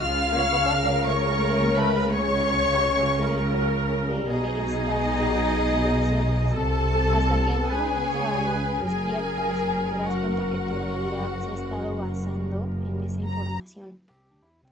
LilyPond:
<<
  \new Staff \with { instrumentName = "Violin section" } { \time 12/8 \key fis \major \tempo 4. = 53 eis'''4. cis'''4 b''8 cis'''2~ cis'''8 r8 | dis''2. a''4. gis''4. | gis''4. fis''2. r4 ais''8 | }
  \new Staff \with { instrumentName = "Viola section" } { \time 12/8 \key fis \major eis'8 cis''8 ais'2 cis''4. ais'4. | gis'2. a'4. b'8 cis''8 b'8 | ais'1~ ais'4~ ais'16 r8. | }
  \new Staff \with { instrumentName = "Violin section" } { \time 12/8 \key fis \major eis''4. cis''4 b'8 cis''2~ cis''8 r8 | dis'2. a'4. gis'4. | gis'4. fis'2. r4 ais''8 | }
  \new Staff \with { instrumentName = "Cello section" } { \clef bass \time 12/8 \key fis \major cis1. | b,2. c4. cis4. | fis,1~ fis,4. r8 | }
  \new Staff \with { instrumentName = "Double bass section" } { \clef bass \time 12/8 \key fis \major cis,1. | b,,2. c,4. cis,4. | fis,,1~ fis,,4. r8 | }
>>